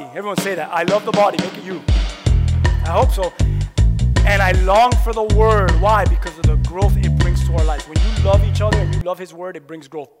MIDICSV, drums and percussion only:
0, 0, Header, 1, 2, 480
1, 0, Start_track
1, 0, Tempo, 759494
1, 1191, Time_signature, 4, 2, 24, 8
1, 5696, End_track
2, 0, Start_track
2, 0, Title_t, "Drums"
2, 238, Note_on_c, 9, 38, 56
2, 301, Note_off_c, 9, 38, 0
2, 556, Note_on_c, 9, 38, 67
2, 619, Note_off_c, 9, 38, 0
2, 718, Note_on_c, 9, 38, 72
2, 781, Note_off_c, 9, 38, 0
2, 876, Note_on_c, 9, 38, 92
2, 939, Note_off_c, 9, 38, 0
2, 1190, Note_on_c, 9, 49, 81
2, 1191, Note_on_c, 9, 36, 106
2, 1254, Note_off_c, 9, 36, 0
2, 1254, Note_off_c, 9, 49, 0
2, 1324, Note_on_c, 9, 42, 50
2, 1387, Note_off_c, 9, 42, 0
2, 1431, Note_on_c, 9, 42, 62
2, 1432, Note_on_c, 9, 36, 86
2, 1494, Note_off_c, 9, 42, 0
2, 1495, Note_off_c, 9, 36, 0
2, 1568, Note_on_c, 9, 42, 46
2, 1631, Note_off_c, 9, 42, 0
2, 1672, Note_on_c, 9, 36, 95
2, 1676, Note_on_c, 9, 42, 81
2, 1678, Note_on_c, 9, 37, 100
2, 1735, Note_off_c, 9, 36, 0
2, 1739, Note_off_c, 9, 42, 0
2, 1741, Note_off_c, 9, 37, 0
2, 1805, Note_on_c, 9, 42, 44
2, 1868, Note_off_c, 9, 42, 0
2, 1910, Note_on_c, 9, 42, 59
2, 1911, Note_on_c, 9, 36, 85
2, 1973, Note_off_c, 9, 42, 0
2, 1974, Note_off_c, 9, 36, 0
2, 2044, Note_on_c, 9, 42, 47
2, 2107, Note_off_c, 9, 42, 0
2, 2145, Note_on_c, 9, 42, 79
2, 2151, Note_on_c, 9, 36, 110
2, 2208, Note_off_c, 9, 42, 0
2, 2214, Note_off_c, 9, 36, 0
2, 2281, Note_on_c, 9, 42, 41
2, 2344, Note_off_c, 9, 42, 0
2, 2386, Note_on_c, 9, 42, 71
2, 2390, Note_on_c, 9, 36, 92
2, 2449, Note_off_c, 9, 42, 0
2, 2454, Note_off_c, 9, 36, 0
2, 2522, Note_on_c, 9, 42, 46
2, 2585, Note_off_c, 9, 42, 0
2, 2630, Note_on_c, 9, 36, 105
2, 2631, Note_on_c, 9, 42, 86
2, 2636, Note_on_c, 9, 37, 99
2, 2694, Note_off_c, 9, 36, 0
2, 2694, Note_off_c, 9, 42, 0
2, 2699, Note_off_c, 9, 37, 0
2, 2762, Note_on_c, 9, 42, 55
2, 2826, Note_off_c, 9, 42, 0
2, 2870, Note_on_c, 9, 36, 95
2, 2870, Note_on_c, 9, 46, 80
2, 2933, Note_off_c, 9, 46, 0
2, 2934, Note_off_c, 9, 36, 0
2, 3005, Note_on_c, 9, 42, 57
2, 3068, Note_off_c, 9, 42, 0
2, 3107, Note_on_c, 9, 42, 105
2, 3110, Note_on_c, 9, 36, 111
2, 3170, Note_off_c, 9, 42, 0
2, 3173, Note_off_c, 9, 36, 0
2, 3242, Note_on_c, 9, 42, 51
2, 3305, Note_off_c, 9, 42, 0
2, 3348, Note_on_c, 9, 42, 64
2, 3350, Note_on_c, 9, 36, 88
2, 3411, Note_off_c, 9, 42, 0
2, 3413, Note_off_c, 9, 36, 0
2, 3484, Note_on_c, 9, 42, 47
2, 3547, Note_off_c, 9, 42, 0
2, 3590, Note_on_c, 9, 36, 104
2, 3594, Note_on_c, 9, 42, 82
2, 3596, Note_on_c, 9, 37, 97
2, 3654, Note_off_c, 9, 36, 0
2, 3658, Note_off_c, 9, 42, 0
2, 3660, Note_off_c, 9, 37, 0
2, 3723, Note_on_c, 9, 42, 46
2, 3786, Note_off_c, 9, 42, 0
2, 3829, Note_on_c, 9, 42, 59
2, 3830, Note_on_c, 9, 36, 84
2, 3892, Note_off_c, 9, 42, 0
2, 3894, Note_off_c, 9, 36, 0
2, 3962, Note_on_c, 9, 42, 46
2, 4025, Note_off_c, 9, 42, 0
2, 4068, Note_on_c, 9, 42, 76
2, 4071, Note_on_c, 9, 36, 106
2, 4131, Note_off_c, 9, 42, 0
2, 4134, Note_off_c, 9, 36, 0
2, 4200, Note_on_c, 9, 42, 39
2, 4263, Note_off_c, 9, 42, 0
2, 4308, Note_on_c, 9, 42, 70
2, 4310, Note_on_c, 9, 36, 93
2, 4372, Note_off_c, 9, 42, 0
2, 4373, Note_off_c, 9, 36, 0
2, 4446, Note_on_c, 9, 42, 49
2, 4509, Note_off_c, 9, 42, 0
2, 4550, Note_on_c, 9, 36, 102
2, 4554, Note_on_c, 9, 42, 80
2, 4558, Note_on_c, 9, 37, 95
2, 4613, Note_off_c, 9, 36, 0
2, 4617, Note_off_c, 9, 42, 0
2, 4621, Note_off_c, 9, 37, 0
2, 4685, Note_on_c, 9, 42, 53
2, 4748, Note_off_c, 9, 42, 0
2, 4790, Note_on_c, 9, 36, 87
2, 4794, Note_on_c, 9, 46, 79
2, 4854, Note_off_c, 9, 36, 0
2, 4857, Note_off_c, 9, 46, 0
2, 4928, Note_on_c, 9, 42, 54
2, 4991, Note_off_c, 9, 42, 0
2, 5028, Note_on_c, 9, 49, 83
2, 5029, Note_on_c, 9, 36, 108
2, 5029, Note_on_c, 9, 42, 105
2, 5092, Note_off_c, 9, 42, 0
2, 5092, Note_off_c, 9, 49, 0
2, 5093, Note_off_c, 9, 36, 0
2, 5160, Note_on_c, 9, 42, 55
2, 5223, Note_off_c, 9, 42, 0
2, 5267, Note_on_c, 9, 42, 62
2, 5269, Note_on_c, 9, 36, 84
2, 5331, Note_off_c, 9, 42, 0
2, 5332, Note_off_c, 9, 36, 0
2, 5406, Note_on_c, 9, 42, 47
2, 5469, Note_off_c, 9, 42, 0
2, 5509, Note_on_c, 9, 36, 104
2, 5514, Note_on_c, 9, 42, 81
2, 5516, Note_on_c, 9, 37, 102
2, 5572, Note_off_c, 9, 36, 0
2, 5577, Note_off_c, 9, 42, 0
2, 5579, Note_off_c, 9, 37, 0
2, 5643, Note_on_c, 9, 42, 44
2, 5696, Note_off_c, 9, 42, 0
2, 5696, End_track
0, 0, End_of_file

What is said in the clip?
Everyone say that. I love the body. Make it you. I hope so. And I long for the word. Why? Because of the growth it brings to our lives. When you love each other and you love his word, it brings growth.